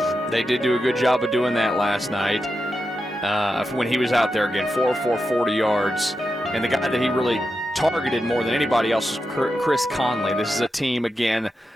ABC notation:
X:1
M:4/4
L:1/8
Q:"Swing 16ths" 1/4=112
K:F#
V:1 name="Analog synth lead"
d z c B c d2 z | f e f g2 z2 f- | f d e d2 f2 d | e d2 a2 f g f- |
f z2 B2 d2 e |]
V:2 name="Tonewheel organ"
[D,G,CFA]4 z [D,G,CFA]2 [D,G,CFB] | [D,G,CFA]4 z [D,G,CFc]2 [D,G,CFA] | [D,G,CFA]4 z [D,G,CFA]2 [D,G,CFA] | [F,,D,G,CFA]4 z [F,,D,G,CFc]2 [F,,D,G,CFc] |
[D,G,CFB]4 z [D,G,CFc]2 [D,G,CFG] |]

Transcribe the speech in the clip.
They did do a good job of doing that last night. Uh, when he was out there again, four four forty yards, and the guy that he really targeted more than anybody else was Chris Conley. This is a team again